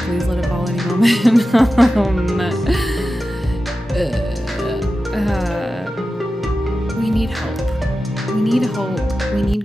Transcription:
0.00 0.19 D#2 loud
0.00 0.19 D#3 medium
0.00 0.42 G3 medium
0.00 2.71 G3 medium
0.00 0.67 A#3 medium
0.00 0.90 C4 medium
0.00 2.71 C4 medium
0.00 1.13 D#4 loud
0.00 2.71 D#4 medium
0.00 0.16 A#4 medium
0.00 0.88 A#4 medium
0.20 0.43 C2 loud
0.20 0.88 D#3 medium
0.20 0.42 C5 medium
0.20 kick loud
0.20 closed hi-hat medium
0.43 1.55 C3 loud
0.43 1.11 G3 medium
0.43 0.87 D5 loud
0.43 kick loud
0.43 closed hi-hat medium
0.67 closed hi-hat medium
0.79 clap loud
0.90 2.03 D#3 medium
0.90 1.11 G4 loud
0.90 2.73 C5 medium
0.90 closed hi-hat medium
1.13 2.27 G3 medium
1.13 1.34 G#4 medium
1.13 closed hi-hat medium
1.25 closed hi-hat medium
1.36 2.51 A#3 medium
1.36 1.57 A#4 medium
1.36 closed hi-hat medium
1.59 2.03 C2 loud
1.59 2.74 C4 medium
1.59 1.80 C5 medium
1.59 kick medium
1.59 closed hi-hat medium
1.71 closed hi-hat medium
1.82 2.74 D#4 loud
1.82 2.15 C5 loud
1.82 clap loud
1.82 closed hi-hat medium
2.05 2.30 C2 loud
2.05 2.74 D#3 medium
2.05 kick loud
2.17 2.27 A#4 medium
2.28 2.62 G2 loud
2.28 2.74 G3 medium
2.28 2.49 G#4 loud
2.28 closed hi-hat medium
2.40 cross-stick medium
2.51 2.72 G4 medium
2.51 open hi-hat medium
2.63 2.74 C2 loud
2.63 kick medium
2.74 3.41 A#1 loud
2.74 3.88 D3 medium
2.74 6.40 F3 medium
2.74 6.40 A#3 medium
2.74 6.40 D4 medium
2.74 2.95 G4 loud
2.74 9.54 A#4 medium
2.74 kick loud
2.74 closed hi-hat medium
2.97 4.11 F3 medium
2.97 3.19 G#4 medium
3.20 4.36 A#3 medium
3.20 3.86 A#4 medium
3.20 closed hi-hat medium
3.44 3.80 A#1 loud
3.44 4.59 D4 medium
3.44 kick medium
3.67 4.82 D5 loud
3.67 clap loud
3.67 closed hi-hat medium
3.79 3.89 G#1 loud
3.90 4.12 A#2 loud
3.90 4.57 D3 medium
3.90 4.11 C5 medium
3.90 kick loud
3.90 closed hi-hat medium
4.13 4.79 A#1 loud
4.13 4.80 F3 medium
4.13 4.56 D5 loud
4.13 kick loud
4.13 closed hi-hat medium
4.36 closed hi-hat medium
4.48 clap medium
4.59 5.73 D3 medium
4.59 4.80 G4 loud
4.59 closed hi-hat medium
4.82 5.26 A#1 loud
4.82 5.96 F3 medium
4.82 5.03 G#4 medium
4.82 kick medium
4.82 closed hi-hat medium
5.05 6.20 A#3 medium
5.05 5.26 A#4 medium
5.05 closed hi-hat medium
5.28 5.51 A#1 loud
5.28 6.44 D4 medium
5.28 5.49 C5 medium
5.28 kick medium
5.28 closed hi-hat soft
5.34 closed hi-hat medium
5.40 closed hi-hat medium
5.46 closed hi-hat medium
5.51 5.84 C5 medium
5.51 6.44 D5 loud
5.74 6.44 D3 medium
5.87 5.96 A#4 medium
5.97 6.44 F3 medium
5.97 6.18 G#4 medium
6.20 6.41 G4 medium
6.43 6.91 C2 loud
6.43 7.57 D#3 medium
6.43 9.54 G3 medium
6.43 9.54 C4 medium
6.43 9.54 D#4 medium
6.43 6.64 G4 loud
6.43 kick loud
6.43 closed hi-hat medium
6.66 7.81 G3 medium
6.66 6.88 G#4 medium
6.89 7.12 C3 loud
6.89 8.05 A#3 medium
6.89 7.55 A#4 medium
6.89 closed hi-hat medium
7.13 7.57 D#2 loud
7.13 8.28 C4 medium
7.13 kick medium
7.36 8.51 D#4 loud
7.36 clap loud
7.36 closed hi-hat medium
7.59 7.81 C2 loud
7.59 8.27 D#3 medium
7.59 7.80 C5 medium
7.59 kick loud
7.59 closed hi-hat medium
7.82 8.93 C3 loud
7.82 8.50 G3 medium
7.82 8.25 D5 loud
7.82 kick loud
7.82 closed hi-hat medium
8.05 closed hi-hat medium
8.17 clap loud
8.28 9.42 D#3 loud
8.28 8.49 G4 loud
8.28 closed hi-hat medium
8.51 9.54 G3 medium
8.51 8.72 G#4 medium
8.51 closed hi-hat soft
8.63 closed hi-hat medium
8.74 9.54 A#3 medium
8.74 8.96 A#4 medium
8.74 closed hi-hat medium
8.97 9.42 C2 loud
8.97 9.54 C4 medium
8.97 9.18 C5 medium
8.97 kick medium
8.97 closed hi-hat medium
9.10 closed hi-hat medium
9.20 9.54 D#4 loud
9.20 9.54 C5 loud
9.20 clap loud
9.20 closed hi-hat medium
9.43 9.54 C2 loud
9.43 9.54 D#3 medium
9.43 kick loud

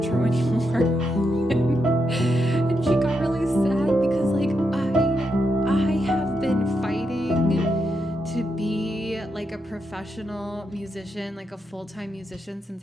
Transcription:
0.00 0.76 E2 soft
0.00 0.82 G3 soft
0.00 0.46 E4 soft
0.00 0.76 A4 medium
0.00 0.82 E5 medium
0.12 0.66 B2 soft
0.46 1.00 E4 soft
0.79 2.81 E2 soft
0.79 1.80 B4 soft
1.15 1.71 G3 soft
1.50 2.05 B2 soft
1.84 2.39 E4 soft
1.84 2.82 E5 soft
2.19 2.73 B2 soft
2.53 2.86 E4 soft
2.86 4.90 C2 soft
2.86 3.85 D5 medium
3.20 3.75 E4 soft
3.55 4.09 G3 soft
3.88 4.44 E4 soft
3.88 4.90 C5 medium
4.22 4.79 G2 soft
4.58 5.16 E4 soft
4.95 7.27 C2 soft
4.95 6.04 E5 medium
5.32 5.92 G3 soft
5.69 6.31 G2 soft
6.08 6.72 E4 soft
6.08 6.45 F#5 soft
6.48 7.14 G2 soft
6.88 7.30 E4 soft
7.29 10.66 E2 soft
7.29 7.63 E5 soft
7.36 10.73 E3 soft
7.44 10.80 G3 soft
7.50 10.87 E4 soft
7.58 10.94 G4 soft
7.64 11.01 E5 soft

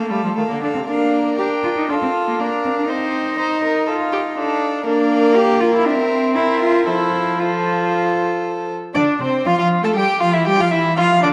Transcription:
0.00 0.12 A3 soft
0.00 0.12 A#3 soft
0.00 0.10 A4 soft
0.00 0.10 F5 soft
0.10 0.24 G3 soft
0.10 0.24 A3 soft
0.10 0.36 A4 soft
0.10 0.35 F5 soft
0.23 0.29 F3 soft
0.23 0.35 G3 soft
0.36 0.42 D#3 soft
0.36 0.49 A3 medium
0.36 0.62 A4 soft
0.36 0.61 F5 soft
0.49 0.78 D3 soft
0.49 0.61 A#3 soft
0.62 0.67 D4 medium
0.62 0.88 A4 soft
0.62 0.88 F5 soft
0.74 0.88 C3 soft
0.74 0.80 C4 soft
0.87 1.41 A#3 medium
0.87 1.37 D4 medium
0.87 1.86 A#4 soft
0.87 1.35 F5 soft
1.38 1.90 D4 soft
1.38 1.46 G4 medium
1.38 1.92 G5 soft
1.64 1.69 F4 medium
1.77 1.89 D#4 medium
1.89 1.94 D4 medium
1.89 2.41 F4 soft
1.89 2.41 A4 soft
1.89 2.40 F5 soft
2.02 2.10 C4 medium
2.28 2.39 A#3 soft
2.39 2.48 A#3 medium
2.39 2.89 D4 soft
2.39 2.91 A#4 soft
2.39 2.92 F5 soft
2.65 2.70 C4 medium
2.78 2.89 D4 medium
2.89 3.38 C4 medium
2.89 4.59 D#4 medium
2.89 3.38 C5 soft
2.89 3.91 D#5 medium
3.38 3.88 D#4 soft
3.38 3.63 C5 soft
3.64 3.86 A#4 soft
3.87 4.37 F4 medium
3.87 3.95 A4 soft
3.87 4.37 F5 soft
4.13 4.21 G4 medium
4.37 4.86 D4 medium
4.37 4.85 A4 medium
4.37 4.86 F5 soft
4.86 5.88 A#3 medium
4.86 5.37 D4 medium
4.86 5.82 A#4 medium
4.86 5.88 F5 medium
5.36 5.62 G4 medium
5.60 5.73 F4 medium
5.74 5.87 E4 medium
5.85 6.89 C4 medium
5.85 5.97 D4 medium
5.85 6.35 A#4 medium
5.85 6.36 E5 medium
5.98 6.37 C4 medium
6.35 6.60 E4 medium
6.35 6.88 A#4 medium
6.35 6.88 E5 medium
6.60 6.86 F4 medium
6.86 8.75 F3 medium
6.86 7.41 E4 medium
6.86 7.39 A4 soft
6.86 7.39 C5 soft
7.39 8.70 F4 medium
7.39 8.72 A4 medium
7.39 8.73 C5 soft
8.95 9.03 D3 medium
8.95 9.19 D4 medium
8.95 9.22 D4 medium
8.95 9.03 D5 medium
9.20 9.28 C3 soft
9.20 9.48 C4 medium
9.20 9.46 C5 medium
9.45 9.51 F3 medium
9.45 9.58 F4 medium
9.45 9.59 F5 medium
9.58 9.83 F3 medium
9.58 9.85 F4 medium
9.58 9.67 F4 medium
9.58 9.67 F5 medium
9.83 9.95 A3 medium
9.83 9.98 A4 medium
9.83 9.95 A4 medium
9.83 9.89 A5 medium
9.95 10.03 G3 medium
9.95 10.22 G4 medium
9.95 10.21 G4 medium
9.95 10.21 G5 medium
10.21 10.36 F3 medium
10.21 10.35 F4 medium
10.21 10.36 F4 medium
10.21 10.35 F5 medium
10.34 10.48 E3 medium
10.34 10.48 E4 medium
10.34 10.47 E4 medium
10.34 10.46 E5 medium
10.46 10.61 G3 medium
10.46 10.58 G4 medium
10.46 10.62 G4 medium
10.46 10.62 G5 medium
10.58 10.74 F3 medium
10.58 10.71 F4 soft
10.58 10.72 F4 medium
10.58 10.72 F5 medium
10.71 10.99 E3 medium
10.71 10.80 E4 medium
10.71 10.97 E4 medium
10.71 10.97 E5 medium
10.97 11.24 F3 medium
10.97 11.05 F4 medium
10.97 11.22 F4 medium
10.97 11.22 F5 medium
11.23 11.32 D3 medium
11.23 11.32 D4 medium
11.23 11.28 D4 medium
11.23 11.28 D5 medium

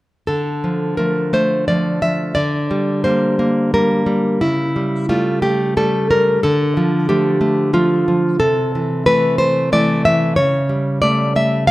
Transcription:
0.27 2.34 D3 soft
0.27 0.95 A4 medium
0.64 0.97 F3 soft
0.97 1.68 F3 soft
0.97 1.32 A3 soft
0.97 1.32 A#4 medium
1.33 1.67 A3 soft
1.33 1.67 C5 medium
1.68 2.02 F3 soft
1.68 2.33 A3 soft
1.68 2.01 D5 medium
2.02 2.37 F3 soft
2.02 2.35 E5 medium
2.35 4.39 D3 soft
2.35 3.03 D5 medium
2.71 3.04 G3 soft
3.04 3.73 G3 soft
3.04 3.38 A#3 soft
3.04 3.71 C5 medium
3.39 3.73 A#3 soft
3.74 4.05 G3 soft
3.74 4.39 A#3 soft
3.74 4.40 A#4 medium
4.06 4.42 G3 soft
4.41 6.38 C#3 soft
4.41 5.07 E4 medium
4.76 5.08 G3 soft
5.09 5.76 G3 soft
5.09 5.42 A3 soft
5.09 5.42 F4 medium
5.42 5.76 A3 soft
5.42 5.75 G4 medium
5.77 6.09 G3 soft
5.77 6.39 A3 soft
5.77 6.08 A4 medium
6.11 6.43 G3 soft
6.11 6.42 A#4 medium
6.43 8.37 D3 medium
6.43 7.06 A4 medium
6.77 7.08 F3 soft
7.09 7.72 F3 soft
7.09 7.40 A3 soft
7.09 7.72 G4 medium
7.41 7.73 A3 soft
7.73 8.07 F3 soft
7.73 8.37 A3 soft
7.73 8.37 F4 medium
8.08 8.39 F3 soft
8.40 10.33 C3 medium
8.40 9.03 A4 medium
8.75 9.06 E3 soft
9.06 9.71 E3 soft
9.06 9.38 A3 soft
9.06 9.38 B4 medium
9.38 9.72 A3 soft
9.38 9.70 C5 medium
9.72 10.05 E3 soft
9.72 10.34 A3 soft
9.72 10.04 D5 medium
10.05 10.38 E3 soft
10.05 10.36 E5 medium
10.36 11.71 C#3 medium
10.36 10.99 C#5 medium
10.69 11.01 G3 soft
11.02 11.67 G3 soft
11.02 11.35 A3 soft
11.02 11.34 D5 medium
11.36 11.67 A3 soft
11.36 11.67 E5 medium
11.67 11.71 F5 medium

